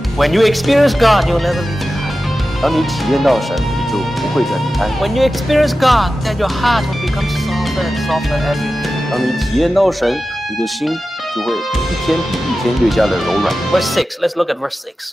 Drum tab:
CC |----------------|----------------|----------------|----------------|
HH |o-o-o-o-o-o-o-o-|o-o-o-o-o-o-o-o-|o-o-o-o-o-o-o-o-|o-o-o-o-o-o-o-o-|
SD |--o-o-------o---|--o-o-------o---|----o-------o-o-|--o-o-------o-o-|
BD |o-----o-o-------|o-------o-------|o-------o-------|o-------o-------|

CC |x---------------|x-x-x-x-x-x-x-x-|
HH |----------------|----------------|
SD |----------------|----o-----o-o---|
BD |o---------------|o------oo-------|